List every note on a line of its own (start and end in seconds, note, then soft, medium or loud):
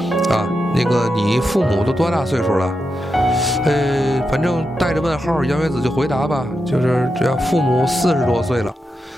0.00 1.66 F2 soft
0.00 0.35 F3 soft
0.00 0.13 G#3 soft
0.00 0.87 B3 soft
0.00 0.86 B4 soft
0.00 0.11 D5 medium
0.11 0.73 G#3 soft
0.11 0.88 C#5 medium
0.50 1.11 F3 soft
0.86 1.22 B3 soft
0.86 1.63 B4 medium
1.25 1.64 G#3 soft
1.61 3.11 F#2 soft
1.61 2.39 D#5 medium
2.01 2.63 F#3 soft
2.40 2.75 C#4 soft
2.40 2.75 A#4 soft
2.40 3.16 C#5 medium
2.79 3.17 C#3 soft
3.14 4.75 B1 medium
3.14 3.67 F#5 medium
3.54 4.20 D#3 soft
3.66 4.21 F5 medium
3.95 4.33 G#3 soft
3.95 4.32 G#4 soft
4.20 4.78 D#5 medium
4.37 4.79 B2 soft
4.77 6.47 C#2 soft
4.77 6.72 C#5 medium
5.24 5.92 F3 soft
5.67 6.05 C#4 soft
5.67 6.06 G#4 soft
6.09 6.78 G#2 soft
6.51 7.21 F3 soft
6.72 6.95 D#5 soft
6.94 7.64 G#2 soft
6.94 7.16 F#5 medium
7.16 7.37 F5 soft
7.38 7.77 C#4 soft
7.38 7.77 G#4 soft
7.38 7.59 F#5 medium
7.58 7.80 G#5 medium
7.80 8.23 F3 soft
7.80 8.01 F#5 medium
8.00 8.22 F5 medium
8.21 8.69 F#2 soft
8.21 8.69 D#5 medium
8.65 8.69 F#3 soft